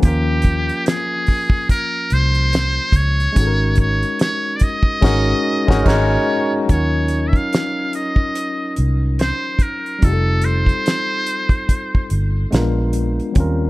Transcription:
0.00 0.70 D#2 loud
0.00 3.30 F3 medium
0.00 3.31 A#3 medium
0.00 3.32 C#4 medium
0.00 kick loud
0.00 closed hi-hat medium
0.05 3.33 F4 medium
0.05 0.83 G4 loud
0.05 3.34 A#4 medium
0.42 kick loud
0.42 closed hi-hat medium
0.69 closed hi-hat soft
0.86 1.66 G#4 loud
0.86 snare loud
0.86 closed hi-hat medium
1.26 kick medium
1.26 open hi-hat medium
1.50 kick loud
1.69 2.15 A#4 loud
1.69 kick medium
1.69 closed hi-hat medium
2.10 2.78 C2 medium
2.10 2.98 C5 loud
2.10 closed hi-hat medium
2.34 closed hi-hat soft
2.53 snare loud
2.53 closed hi-hat medium
2.92 3.27 C#2 medium
2.92 3.79 C#5 loud
2.92 kick medium
2.92 closed hi-hat medium
3.20 closed hi-hat soft
3.32 4.97 G#3 medium
3.32 4.99 C#4 medium
3.32 closed hi-hat loud
3.36 4.03 G#1 loud
3.36 5.00 D#4 medium
3.36 5.00 F#4 medium
3.36 kick loud
3.41 3.46 A4 medium
3.47 5.03 A#4 medium
3.75 kick medium
3.75 closed hi-hat medium
3.80 4.18 C#5 loud
4.03 closed hi-hat soft
4.19 4.58 C#5 loud
4.19 snare loud
4.19 closed hi-hat medium
4.56 4.65 D5 medium
4.56 closed hi-hat medium
4.61 5.87 D#5 loud
4.61 kick medium
4.83 kick loud
5.01 5.32 G#1 loud
5.01 5.31 G#3 medium
5.01 5.32 C#4 medium
5.01 5.32 D#4 medium
5.01 5.33 F#4 loud
5.01 5.33 A#4 loud
5.01 kick loud
5.01 snare loud
5.01 crash medium
5.67 5.83 G#1 medium
5.67 5.82 G#3 loud
5.67 5.83 C#4 loud
5.67 5.83 D#4 loud
5.67 5.84 F#4 loud
5.67 kick loud
5.67 snare loud
5.71 5.85 A#4 loud
5.84 6.16 G#1 loud
5.84 6.14 G#3 loud
5.84 6.15 C#4 loud
5.84 6.16 D#4 loud
5.84 6.16 F#4 loud
5.84 6.17 A#4 loud
5.84 kick loud
5.84 snare loud
5.84 crash medium
5.88 6.54 C#5 medium
6.66 9.97 F#3 medium
6.66 9.98 C#4 soft
6.66 kick loud
6.66 closed hi-hat medium
6.70 7.36 D#2 loud
6.70 9.99 D#4 soft
6.70 10.00 F4 medium
6.70 10.01 A#4 medium
6.70 7.30 C#5 medium
7.08 closed hi-hat medium
7.29 7.38 E5 medium
7.33 7.95 F5 medium
7.33 kick medium
7.33 closed hi-hat soft
7.53 snare loud
7.53 closed hi-hat medium
7.93 8.74 D#5 medium
7.93 closed hi-hat medium
8.16 kick medium
8.35 closed hi-hat medium
8.76 9.31 C2 medium
8.76 closed hi-hat medium
9.19 9.64 C5 loud
9.19 snare loud
9.19 closed hi-hat medium
9.59 10.06 A#4 medium
9.59 kick medium
9.59 closed hi-hat medium
9.86 closed hi-hat soft
9.99 12.47 G3 medium
9.99 12.48 C4 soft
9.99 12.49 D#4 medium
9.99 closed hi-hat medium
10.03 10.69 F1 loud
10.03 12.50 F4 medium
10.03 10.46 A4 medium
10.03 kick loud
10.07 10.12 G4 soft
10.13 12.54 A4 medium
10.42 12.11 C5 loud
10.42 closed hi-hat medium
10.66 kick medium
10.66 closed hi-hat soft
10.86 snare loud
10.86 closed hi-hat medium
11.26 closed hi-hat medium
11.49 kick medium
11.49 closed hi-hat soft
11.69 kick medium
11.69 closed hi-hat medium
11.95 kick medium
12.10 12.44 G1 medium
12.10 closed hi-hat medium
12.51 13.19 A#1 loud
12.51 13.35 G#3 medium
12.51 13.36 B3 medium
12.51 13.36 D4 medium
12.51 13.36 F4 medium
12.51 13.37 A#4 medium
12.51 snare loud
12.51 closed hi-hat medium
12.93 closed hi-hat medium
13.20 closed hi-hat soft
13.32 13.42 F#3 medium
13.32 13.70 C4 medium
13.32 kick loud
13.32 closed hi-hat medium
13.36 13.70 D#2 loud
13.36 13.70 G3 medium
13.36 13.70 C#4 medium
13.36 13.70 F4 medium
13.36 13.70 A#4 medium

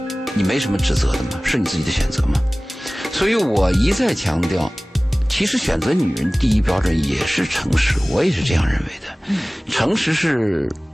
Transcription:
0.00 2.31 G3 medium
0.00 2.36 C4 medium
0.00 2.31 D#4 medium
0.00 2.31 C5 medium
0.10 closed hi-hat medium
0.27 snare loud
0.27 closed hi-hat medium
0.45 closed hi-hat soft
0.62 closed hi-hat medium
0.79 kick medium
0.79 closed hi-hat medium
0.96 kick loud
0.96 closed hi-hat medium
1.14 snare medium
1.14 closed hi-hat medium
1.31 closed hi-hat medium
1.48 closed hi-hat medium
1.66 snare loud
1.66 closed hi-hat medium
1.83 closed hi-hat soft
2.00 closed hi-hat medium
2.18 kick loud
2.18 closed hi-hat medium
2.35 kick loud
2.35 closed hi-hat medium
2.52 closed hi-hat medium
2.70 closed hi-hat medium
2.87 closed hi-hat medium
3.05 snare loud
3.05 closed hi-hat medium
3.22 closed hi-hat soft
3.39 closed hi-hat medium
3.57 kick medium
3.57 closed hi-hat medium
3.74 kick loud
3.74 closed hi-hat medium
3.91 snare medium
3.91 closed hi-hat medium
4.09 closed hi-hat medium
4.26 closed hi-hat medium
4.43 snare loud
4.43 closed hi-hat medium
4.61 closed hi-hat soft
4.78 closed hi-hat medium
4.95 kick medium
4.95 closed hi-hat medium
5.13 kick loud
5.13 closed hi-hat medium
5.30 closed hi-hat medium
5.47 closed hi-hat medium
5.65 closed hi-hat medium
5.82 snare loud
5.82 closed hi-hat medium
5.99 closed hi-hat soft
6.17 closed hi-hat medium
6.34 kick medium
6.34 closed hi-hat medium
6.51 kick loud
6.51 closed hi-hat medium
6.69 snare medium
6.69 closed hi-hat medium
6.78 kick medium
6.86 closed hi-hat medium
7.03 closed hi-hat medium
7.21 snare loud
7.21 closed hi-hat medium
7.38 closed hi-hat soft
7.55 closed hi-hat medium
7.73 kick medium
7.73 closed hi-hat medium
7.90 kick loud
7.90 crash medium
8.42 mid tom medium
8.51 floor tom medium
8.59 kick medium

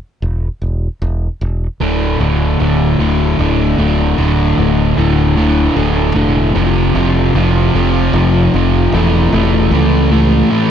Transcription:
0.22 0.48 E1 medium
0.62 0.87 E1 medium
1.02 1.27 E1 medium
1.41 1.67 E1 medium
1.80 2.16 D1 medium
1.80 2.20 D2 medium
1.80 2.19 A2 medium
1.80 2.20 D3 medium
2.20 2.56 D1 medium
2.20 2.59 D2 medium
2.20 2.59 A2 medium
2.20 2.60 D3 medium
2.60 2.95 D1 medium
2.60 2.98 D2 medium
2.60 2.98 A2 medium
2.60 2.99 D3 medium
2.99 3.35 D1 medium
2.99 3.37 D2 medium
2.99 3.38 A2 medium
2.99 3.38 D3 loud
3.38 3.75 D1 medium
3.38 3.77 D2 medium
3.38 3.77 A2 medium
3.38 3.78 D3 medium
3.78 4.14 D1 medium
3.78 4.16 D2 medium
3.78 4.16 A2 medium
3.78 4.17 D3 medium
4.18 4.54 D1 medium
4.18 4.57 D2 medium
4.18 4.57 A2 loud
4.18 4.57 D3 medium
4.58 4.93 D1 medium
4.58 4.96 D2 medium
4.58 4.96 A2 medium
4.58 4.97 D3 medium
4.97 5.68 D1 medium
4.97 5.35 D2 medium
4.97 5.36 A2 medium
4.97 5.36 D3 medium
5.37 5.75 D2 loud
5.37 5.75 A2 medium
5.37 5.75 D3 loud
5.76 6.12 D1 medium
5.76 6.14 D2 medium
5.76 6.14 A2 medium
5.76 6.15 D3 medium
6.15 6.51 E1 medium
6.15 6.53 D2 medium
6.15 6.53 A2 medium
6.15 6.53 D3 medium
6.54 6.91 F1 medium
6.54 6.93 F2 medium
6.54 6.94 C3 loud
6.54 6.94 F3 loud
6.94 7.30 F1 medium
6.94 7.34 F2 medium
6.94 7.34 C3 medium
6.94 7.34 F3 medium
7.34 7.70 F1 medium
7.34 7.73 F2 medium
7.34 7.74 C3 medium
7.34 7.74 F3 medium
7.74 8.09 F1 medium
7.74 8.13 F2 medium
7.74 8.14 C3 loud
7.74 8.14 F3 loud
8.13 8.49 F1 loud
8.13 8.53 F2 medium
8.13 8.54 C3 medium
8.13 8.54 F3 medium
8.54 8.89 F1 medium
8.54 8.91 F2 medium
8.54 8.91 C3 medium
8.54 8.92 F3 loud
8.92 9.28 E1 loud
8.92 9.32 A2 loud
8.92 9.32 E3 loud
8.92 9.32 A3 loud
9.32 9.67 E1 medium
9.32 9.71 A2 medium
9.32 9.72 E3 medium
9.32 9.72 A3 medium
9.71 10.41 C#2 medium
9.71 10.10 A2 medium
9.71 10.10 E3 medium
9.71 10.11 A3 loud
10.11 10.49 A2 loud
10.11 10.50 E3 loud
10.11 10.50 A3 loud
10.50 10.70 A2 medium
10.50 10.70 E3 medium
10.50 10.70 A3 medium

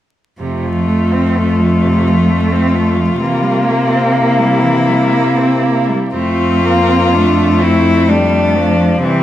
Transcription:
0.39 3.15 F2 soft
0.39 0.66 C3 soft
0.39 3.21 A3 soft
0.39 4.14 F4 soft
0.64 0.90 F3 soft
0.88 1.14 A3 soft
1.13 1.39 C4 soft
1.37 1.61 A3 soft
1.60 1.85 F3 soft
1.84 2.09 C3 soft
2.08 2.32 F3 soft
2.30 2.54 A3 soft
2.52 2.76 C4 soft
2.75 2.98 A3 soft
2.97 3.18 F3 soft
3.19 5.90 C3 soft
3.19 3.43 E3 soft
3.19 5.94 A#3 soft
3.42 3.66 G3 soft
3.65 3.90 A#3 soft
3.89 4.14 C4 soft
4.13 4.40 A#3 soft
4.13 5.94 E4 soft
4.38 4.64 G3 soft
4.63 4.89 E3 soft
4.87 5.13 G3 soft
5.12 5.40 A#3 soft
5.38 5.65 C4 soft
5.63 5.91 A#3 soft
5.89 6.14 G3 soft
6.15 8.99 F2 soft
6.15 6.67 A3 soft
6.15 7.15 C4 soft
6.15 7.64 F4 medium
6.65 7.16 A#3 soft
7.14 8.11 A3 soft
7.14 7.62 D4 soft
7.60 8.09 C4 soft
7.60 8.10 E4 medium
8.08 8.58 G3 soft
8.08 9.01 A3 soft
8.08 9.02 D4 soft
8.56 9.05 F3 soft
9.02 9.22 C3 soft
9.02 9.22 E3 soft
9.02 9.22 G3 soft
9.02 9.22 C4 medium

